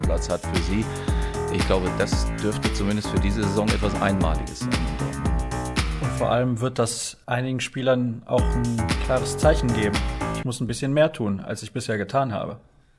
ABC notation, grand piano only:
X:1
M:4/4
L:1/16
Q:1/4=115
K:E
V:1 name="Grand piano" clef=bass
E,,,2 z E,, E,,,2 F,,,2 E,,,2 E,,,2 B,,,2 A,,,2 | A,,,3 C,, A,,2 z A,,, A,,,2 G,,,2 z A,,, A,,, ^A,,, | B,,,2 z B,, B,,,2 C,,2 B,,,2 B,,,2 D,,2 =C,,2 | z16 |
E,,,2 z E,, E,,,2 F,,,2 E,,,2 E,,,2 B,,,2 A,,,2 |]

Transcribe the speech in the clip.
Platz hat für sie. Ich glaube, das dürfte zumindest für diese Saison etwas Einmaliges sein in Dortmund. Und vor allem wird das einigen Spielern auch ein klares Zeichen geben. Ich muss ein bisschen mehr tun, als ich bisher getan habe.